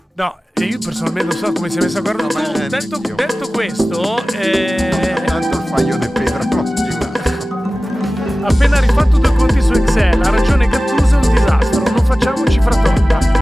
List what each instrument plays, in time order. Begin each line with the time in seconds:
0.57 synth stab A3 C4 E4 G4, kalimba A3, kick, shaker
0.71 shaker
0.82 shaker
0.96 kalimba A3, shaker
1.06 kalimba C4, kick, shaker
1.20 kalimba E4, cross-stick, shaker
1.31 kalimba D4, cross-stick, shaker
1.45 kalimba E4, shaker
1.56 kalimba G3, kick, shaker
1.70 kalimba E4, shaker
1.81 kalimba A3, synth stab A3 C4 E4 G4, shaker
1.95 kalimba A3, shaker
2.06 kick, shaker
2.19 kalimba E4, cross-stick, shaker
2.30 kalimba D4, cross-stick, shaker
2.45 shaker
2.55 kalimba G3, synth stab A3 C4 E4 G4, kick, shaker
2.70 shaker
2.80 shaker
2.94 shaker
3.05 kalimba E3, kick, shaker
3.19 cross-stick, shaker
3.29 kalimba A4, cross-stick, shaker
3.44 shaker
3.54 kalimba G3, kick, shaker
3.68 kalimba A3, shaker
3.79 kalimba G3, synth stab A3 C4 E4 G4, shaker
3.93 kalimba A3, shaker
4.04 kalimba E3, kick, shaker
4.18 cross-stick, shaker
4.29 kalimba A3, cross-stick, shaker
4.43 kalimba E4, shaker
4.53 analog synth pad E3 B3 G5, kalimba G3, synth stab B3 D4 E4 G4, kick, djembe tone, shaker
4.68 shaker
4.78 muted conga, high conga, djembe tone, shaker
4.92 kalimba G3, djembe slap, low conga, shaker
5.03 kalimba B3, kick, high conga, djembe tone, shaker
5.17 kalimba D4, cross-stick, muted conga, shaker
5.28 kalimba B3, cross-stick, djembe tone, low conga, djembe bass, shaker
5.42 kalimba D4, shaker
5.52 kalimba F#3, kick, muted conga, djembe tone, low conga, shaker
5.67 kalimba D4, shaker
5.77 kalimba G3, synth stab B3 D4 E4 G4, djembe tone, low conga, shaker
5.92 kalimba G3, muted conga, shaker
6.02 kick, djembe tone, shaker
6.16 kalimba D4, cross-stick, djembe slap, high conga, shaker
6.27 kalimba B3, cross-stick, djembe tone, shaker
6.41 muted conga, high conga, shaker
6.52 kalimba F#3, synth stab B3 D4 E4 G4, analog synth pad F#5, kick, djembe tone, shaker
6.66 shaker
6.77 muted conga, high conga, djembe tone, shaker
6.90 low conga, shaker
7.01 kalimba D3, kick, djembe tone, high conga, shaker
7.15 cross-stick, muted conga, shaker
7.26 kalimba G4, cross-stick, djembe tone, djembe bass, low conga, shaker
7.41 shaker
7.51 kalimba F#3, swell
7.65 kalimba G3
7.76 kalimba B3
7.90 kalimba B3
8.01 kalimba G3
8.26 kalimba G4
8.40 kalimba G4
8.49 sub bass A1, synth stab A3 C4 E4 G4, kalimba A3, analog synth pad G4 C5 A5, kick, crash, djembe tone, shaker
8.64 cross-stick, shaker
8.75 muted conga, high conga, djembe tone, shaker
8.89 kalimba A3, cross-stick, shaker
8.99 sub bass A1, kalimba C4, kick, high conga, djembe tone, shaker
9.13 kalimba E4, muted conga, shaker
9.24 sub bass A1, kalimba D4, cross-stick, djembe tone, low conga, djembe bass, shaker
9.39 kalimba E4, shaker
9.49 sub bass G1, kalimba G3, kick, cross-stick, muted conga, djembe tone, shaker
9.64 kalimba E4, shaker
9.74 sub bass E1, synth stab A3 C4 E4 G4, kalimba A3, djembe tone, shaker
9.88 kalimba A3, cross-stick, muted conga, low conga, shaker
9.99 kick, djembe tone, shaker
10.13 kalimba E4, cross-stick, djembe slap, high conga, shaker
10.24 kalimba D4, djembe tone, low conga, shaker
10.38 cross-stick, muted conga, high conga, shaker
10.48 kalimba G3, synth stab A3 C4 E4 G4, kick, djembe tone, shaker
10.63 shaker
10.73 cross-stick, muted conga, djembe tone, high conga, shaker
10.88 shaker
10.98 sub bass A1, kalimba E3, kick, cross-stick, high conga, djembe tone, shaker
11.12 muted conga, shaker
11.22 sub bass A1, kalimba A4, djembe tone, low conga, djembe bass, shaker
11.37 cross-stick, shaker
11.47 kalimba G3, kick, muted conga, djembe tone, high conga, shaker
11.62 kalimba A3, cross-stick, shaker
11.72 kalimba G3, synth stab A3 C4 E4 G4, djembe tone, high conga, shaker
11.86 kalimba A3, cross-stick, muted conga, djembe slap, shaker
11.97 kalimba E3, kick, djembe tone, shaker
12.12 shaker
12.22 kalimba A3, cross-stick, high conga, djembe tone, low conga, shaker
12.36 kalimba E4, muted conga, shaker
12.47 sub bass G1, kalimba G3, synth stab B3 D4 E4 G4, analog synth pad E5 G5 B5, kick, cross-stick, djembe tone, shaker
12.61 shaker
12.71 muted conga, high conga, djembe tone, shaker
12.85 kalimba G3, cross-stick, low conga, shaker
12.97 sub bass G1, kalimba B3, kick, djembe tone, high conga, shaker
13.10 kalimba D4, cross-stick, muted conga, shaker
13.21 sub bass G1, kalimba B3, djembe tone, low conga, djembe bass, shaker
13.35 kalimba D4, cross-stick, shaker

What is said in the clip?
No, e io personalmente non so come si è messa a guardare. No, tu, detto, detto questo, eh, tanto il faglio di pedra l'ho schivato. appena rifatto due conti su Excel, ha ragione Gattuso, è un disastro. Non facciamo cifra tonda.